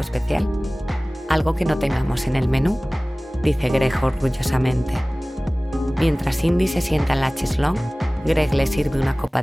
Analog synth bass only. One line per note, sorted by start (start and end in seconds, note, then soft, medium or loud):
0.03 0.35 A#1 medium
0.39 0.74 F1 loud
0.79 0.87 F1 loud
1.30 1.38 C2 loud
1.66 2.01 F1 loud
2.07 2.39 F1 medium
2.42 2.78 F1 loud
2.83 2.91 F1 loud
3.34 3.42 C2 medium
3.69 4.05 F1 loud
4.10 4.42 F1 medium
4.45 4.81 A#1 loud
4.86 4.94 A#1 loud
5.37 5.45 F1 loud
5.73 6.08 A#1 loud
6.13 6.45 A#1 medium
6.49 6.84 A#1 loud
6.90 6.98 A#1 loud
7.40 7.48 F1 loud
7.76 7.88 A#2 loud
8.17 8.49 A#1 medium
8.52 8.88 F1 loud
8.93 9.01 F1 loud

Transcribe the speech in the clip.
especial. Algo que no tengamos en el menú, dice Greg orgullosamente. Mientras Indy se sienta en la cheslong, Greg le sirve una copa